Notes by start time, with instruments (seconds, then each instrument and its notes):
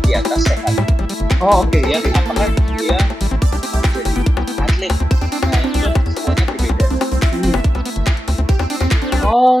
Already playing: ambient pad A3 E4
0.04 acid bass A3, supersaw synth D5, kick, closed hi-hat
0.14 analog synth bass A1, acid bass A#3, supersaw synth E4, closed hi-hat
0.25 acid bass A3, supersaw synth E4, open hi-hat, high bongo
0.35 analog synth bass A1, supersaw synth E4, closed hi-hat
0.46 acid bass C4, supersaw synth E5, kick, clap, closed hi-hat, high bongo
0.57 acid bass A3, supersaw synth E4, closed hi-hat
0.67 analog synth bass A2, supersaw synth E4, open hi-hat
0.78 analog synth bass A2, acid bass G3, supersaw synth E5, high bongo
0.88 acid bass A#3, kick, closed hi-hat
0.99 analog synth bass A1, acid bass G3, closed hi-hat, high bongo
1.09 acid bass G3, open hi-hat
1.20 analog synth bass G1, closed hi-hat
1.31 acid bass C4, kick, clap, closed hi-hat, high bongo
1.41 closed hi-hat
1.52 analog synth bass A#1, acid bass A3, open hi-hat, high bongo
1.62 analog synth bass A#1, acid bass A3, closed hi-hat
1.73 acid bass A3, supersaw synth E5, kick, closed hi-hat
1.83 analog synth bass C2, acid bass A#3, supersaw synth A4, closed hi-hat, high bongo
1.94 acid bass A#3, supersaw synth A4, open hi-hat
2.05 analog synth bass C2, supersaw synth A4, clap, closed hi-hat, high bongo
2.15 acid bass C4, supersaw synth C5, kick, clap, closed hi-hat
2.26 acid bass A#3, supersaw synth A4, closed hi-hat
2.36 analog synth bass A1, supersaw synth A4, open hi-hat, high bongo
2.47 analog synth bass A1, acid bass A3, supersaw synth A4, closed hi-hat
2.57 acid bass A3, kick, closed hi-hat, high bongo
2.68 analog synth bass C2, closed hi-hat
2.78 acid bass A#3, open hi-hat
2.89 analog synth bass C2, acid bass A3, closed hi-hat, high bongo
3.00 acid bass A3, kick, clap, closed hi-hat
3.10 acid bass A3, closed hi-hat, high bongo
3.21 analog synth bass A1, acid bass G3, open hi-hat
3.31 analog synth bass A1, acid bass C4, closed hi-hat
3.42 acid bass C4, supersaw synth D5, kick, closed hi-hat
3.52 analog synth bass C2, acid bass D4, supersaw synth G4, closed hi-hat, high bongo
3.63 acid bass C4, supersaw synth G4, open hi-hat
3.73 analog synth bass C2, supersaw synth G4, closed hi-hat
3.84 acid bass E4, supersaw synth G5, kick, clap, closed hi-hat, high bongo
3.95 acid bass C4, supersaw synth G4, closed hi-hat
4.05 analog synth bass G1, supersaw synth G4, open hi-hat, high bongo
4.16 analog synth bass G1, acid bass B3, supersaw synth G5
4.26 acid bass D4, kick, closed hi-hat
4.37 analog synth bass C2, acid bass B3, closed hi-hat, high bongo
4.47 acid bass B3, open hi-hat
4.58 analog synth bass G1, closed hi-hat, high bongo
4.69 acid bass E4, kick, clap, closed hi-hat
4.79 closed hi-hat
4.90 analog synth bass D2, acid bass C4, open hi-hat, high bongo
5.00 analog synth bass D2, acid bass C4, closed hi-hat
5.11 acid bass C4, supersaw synth C5, kick, closed hi-hat, high bongo
5.21 analog synth bass E2, supersaw synth C4, acid bass D4, closed hi-hat
5.32 supersaw synth C4, acid bass D4, open hi-hat
5.43 analog synth bass E2, supersaw synth C4, clap, closed hi-hat, high bongo
5.53 acid bass E4, supersaw synth E5, kick, clap, closed hi-hat
5.64 supersaw synth C4, acid bass D4, closed hi-hat, high bongo
5.74 analog synth bass C2, supersaw synth C4, open hi-hat
5.85 analog synth bass C2, acid bass C4, supersaw synth E5, closed hi-hat
5.95 acid bass C4, kick, closed hi-hat, high bongo
6.06 analog synth bass E2, closed hi-hat
6.16 open hi-hat, high bongo
6.27 analog synth bass E2, acid bass C4, closed hi-hat
6.38 acid bass E4, kick, clap, closed hi-hat
6.48 acid bass D4, closed hi-hat, high bongo
6.59 analog synth bass C2, acid bass B3, open hi-hat
6.69 analog synth bass C2, acid bass C4, high bongo
6.80 acid bass C4, supersaw synth C5, kick, closed hi-hat
6.90 analog synth bass C2, supersaw synth C4, acid bass D4, closed hi-hat
7.01 acid bass C4, supersaw synth C4, open hi-hat, high bongo
7.12 analog synth bass C2, supersaw synth C4, closed hi-hat
7.22 acid bass E4, supersaw synth E5, kick, clap, closed hi-hat, high bongo
7.33 acid bass C4, supersaw synth C4, closed hi-hat
7.43 analog synth bass G1, supersaw synth C4, open hi-hat
7.54 analog synth bass G1, acid bass B3, supersaw synth E5, closed hi-hat, high bongo
7.64 acid bass D4, kick, closed hi-hat
7.75 analog synth bass C2, acid bass B3, closed hi-hat, high bongo
7.85 acid bass B3, open hi-hat
7.96 analog synth bass G1, closed hi-hat
8.07 acid bass E4, kick, clap, closed hi-hat, high bongo
8.17 closed hi-hat
8.28 analog synth bass D2, acid bass C4, open hi-hat, high bongo
8.38 analog synth bass D2, acid bass C4, closed hi-hat
8.49 acid bass C4, supersaw synth G4, kick, closed hi-hat
8.59 analog synth bass E2, supersaw synth C4, acid bass D4, closed hi-hat, high bongo
8.70 supersaw synth C4, acid bass D4, open hi-hat
8.81 analog synth bass E2, supersaw synth C4, clap, closed hi-hat, high bongo
8.91 acid bass E4, supersaw synth A4, kick, clap, closed hi-hat
9.02 supersaw synth C4, acid bass D4, closed hi-hat
9.12 analog synth bass C2, supersaw synth C4, open hi-hat, high bongo
9.23 analog synth bass C2, acid bass C4, supersaw synth B4, closed hi-hat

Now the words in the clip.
di atas sehat. Oh oke Kemudian oke. apakah dia mau jadi atlet? Nah, itu kan semuanya berbeda. Mm. Oh